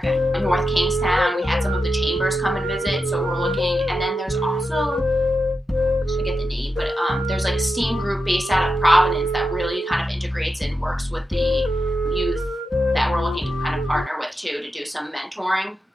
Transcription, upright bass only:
\new Staff \with { instrumentName = "Upright bass" } { \clef bass \time 4/4 \tempo 4 = 85 f,,2 c,4 f,,4 | f,,2 c,4 f,,4 | f,,2 c,4 f,,4 | f,,2 c,4 f,,4 |
f,,2 c,4 f,,4 | }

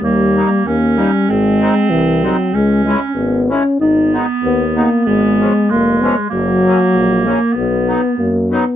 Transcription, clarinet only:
\new Staff \with { instrumentName = "Clarinet" } { \time 2/4 \key cis \dorian \tempo 4 = 96 ais4 cis'4 | bis2 | cis'4. r8 | b2 |
b4 gis4 | ais2 | b4. r8 | }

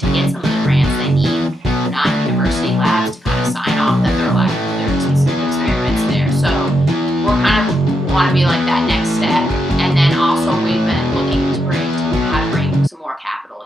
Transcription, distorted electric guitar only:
\new Staff \with { instrumentName = "Distorted electric guitar" } { \clef bass \time 4/4 \key b \lydian \tempo 4 = 149 <fis, cis fis>8 r8 <a, e a>8 <fis, cis>8 <b, fis b>8 <fis, cis>8 <e b e'>8 r8 | <b, fis b>8 r8 <d a d'>8 <b, fis>8 <e b e'>8 <b, fis>8 <a e' a'>8 r8 | <b, fis b>8 r8 <d a d'>8 <b, fis>8 <e b e'>8 <b, fis>8 <a, e a>4 | <fis, cis fis>8 <fis, cis>8 <e b e'>4 <b, fis b>8 <a, e a>8 <fis, cis>8 <fis, cis>8 |
<fis, cis fis>8 <fis, cis>8 <e b e'>4 <b, fis b>8 <a, e a>8 <fis, cis>8 <fis, cis>8 | <fis, cis fis>8 <fis, cis>8 <e b e'>4 <a, e a>4 <e, b, e>8 <fis, cis fis>8 | <fis, cis fis>8 <fis, cis>8 <e b e'>4 <a, e a>4 <e, b, e>8 <fis, cis fis>8 | <fis, cis fis>8 <fis, cis>8 <e b e'>4 <b, fis b>8 <a, e a>8 <fis, cis>8 <fis, cis>8 | }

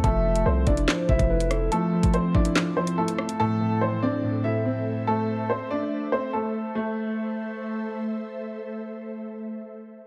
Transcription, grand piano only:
\new Staff \with { instrumentName = "Grand piano" } { \clef bass \time 4/4 \key a \minor \tempo 4 = 143 f8 f8 a8 e'8 f8 f8 e'4 | f8 f8 a8 e'8 f8 f8 e'4 | a,8 a,8 e8 c'8 a,8 a,8 c'4~ | c'4. r2 r8 |
r1 | r1 | }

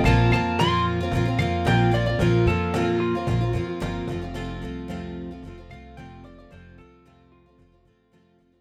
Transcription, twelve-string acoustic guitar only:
\new Staff \with { instrumentName = "Twelve-string acoustic guitar" } { \time 4/4 \key f \major \tempo 4 = 111 <bes, f bes c' f'>8 <f bes c' f'>8 <bes, f bes c' f'>8. <bes c' f'>16 <f bes c' f'>16 <bes c' f'>16 <f bes c' f'>8 <bes, f bes c' f'>8 <f bes c' f'>16 <bes c' f'>16 | <bes, f bes c' f'>8 <f bes c' f'>8 <bes, f bes c' f'>8. <bes c' f'>16 <f bes c' f'>16 <bes c' f'>16 <f bes c' f'>8 <bes, f bes c' f'>8 <f a c' f'>16 <f a c' f'>16 | <f, c f a c' f'>8 <f a c' f'>8 <f, c f a c' f'>8. <f a c' f'>16 <f a c' f'>16 <f a c' f'>16 <f a c' f'>8 <f, c f a c' f'>8 <f a c' f'>16 <f a c' f'>16 | <f, c f a c' f'>8 <f a c' f'>8 <f, c f a c' f'>8. <f a c' f'>16 <f a c' f'>16 <f a c' f'>16 <f a c' f'>8 <f, c f a c' f'>8 <f a c' f'>16 <f a c' f'>16 | }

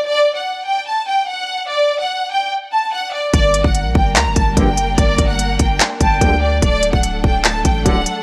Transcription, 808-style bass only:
\new Staff \with { instrumentName = "808-style bass" } { \clef bass \time 4/4 \key g \minor \tempo 4 = 146 r1 | r1 | g,,8. g,,8 bes,,16 g,,8 d,16 g,,16 g,,8 g,,8 fis,,8 | g,,8 g,,4 g,,8 r8 g,,8 d,4 |
d,,8. d,,8. d,,4 a,,8 d,,8 r8 | }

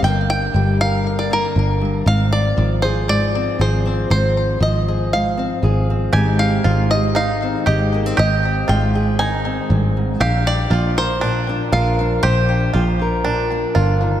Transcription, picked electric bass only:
\new Staff \with { instrumentName = "Picked electric bass" } { \clef bass \time 4/4 \key f \dorian \tempo 4 = 118 g,,4 g,,2 g,,4 | aes,,4 aes,,2 aes,,4 | aes,,4 aes,,2 aes,,4 | aes,,4 aes,,2 aes,,4 |
aes,,4 aes,,2 aes,,4 | bes,,4 bes,,2 bes,,4 | bes,,4 bes,,2 g,,4 | }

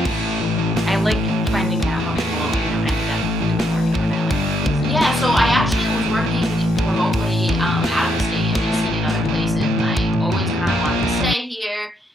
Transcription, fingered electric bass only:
\new Staff \with { instrumentName = "Fingered electric bass" } { \clef bass \time 4/4 \key g \mixolydian \tempo 4 = 85 a,,8 a,,8 a,,8 a,8 a,8 e,8 e,8 a,,8 | a,,8 a,,8 a,,8 a,8 g,,8 d,8 e,,8 gis,,8 | a,,8 a,,8 a,,8 a,8 a,8 e,8 e,8 a,,8 | a,,8 a,,8 a,,8 a,8 a,8 e,8 bes,,8 bes,,8 | }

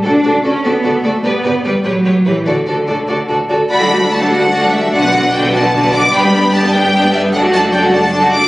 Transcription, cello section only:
\new Staff \with { instrumentName = "Cello section" } { \clef bass \time 6/8 \key d \major \tempo 4. = 99 d'4 cis'8 b4 a8 | b4 g8 fis4 e8 | d2~ d8 r8 | d,2. |
b,2. | g,2. | fis,2. | }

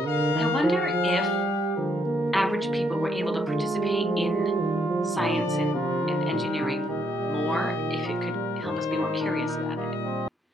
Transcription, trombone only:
\new Staff \with { instrumentName = "Trombone" } { \clef bass \time 3/4 \key ees \major \tempo 4 = 105 r2. | f8 bes8 aes8 bes8 g8 aes8 | aes2 g4 | f4 f4 g4 |
ees8 g8 f8 ees8 f8 g8 | ees2 g4 | }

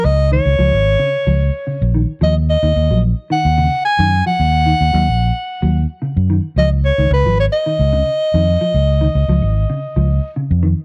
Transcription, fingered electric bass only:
\new Staff \with { instrumentName = "Fingered electric bass" } { \clef bass \time 4/4 \key des \mixolydian \tempo 4 = 110 des,8. des,16 des,16 aes,,8 r8 des,8 r8 bes,,8 r16 | ees,8. ees,16 ees,16 bes,,8 r8 ees,8 r8 ges,8 r16 | ees,8. ees,16 ees,16 bes,,8 r8 ees,8 r8 ges,8 r16 | des,8. des,16 des,16 aes,,8 r8 des,8 r8 f,8 r16 |
des,8. des,16 des,16 aes,,8 r8 des,8 r8 f,8 r16 | }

